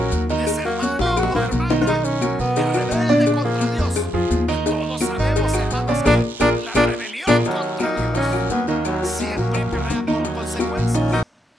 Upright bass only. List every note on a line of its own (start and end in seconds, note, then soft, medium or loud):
0.12 0.94 D#2 medium
0.99 1.32 A#1 loud
1.35 1.51 A#1 medium
1.52 2.34 B1 medium
2.39 2.88 B2 loud
2.91 3.73 A#2 medium
3.79 4.11 F2 loud
4.13 4.30 F2 medium
4.30 5.12 D#2 medium
5.18 5.67 G#1 loud
5.71 6.03 A#1 medium
6.06 6.19 A#1 loud
6.40 6.53 A#1 medium
6.74 6.88 A#1 medium
7.27 7.40 A#1 loud
7.97 8.46 A#1 medium
8.49 9.31 D#2 medium
9.37 9.70 A#1 medium
9.72 9.88 C#2 medium
9.90 10.72 D#2 medium
10.77 11.23 A#1 loud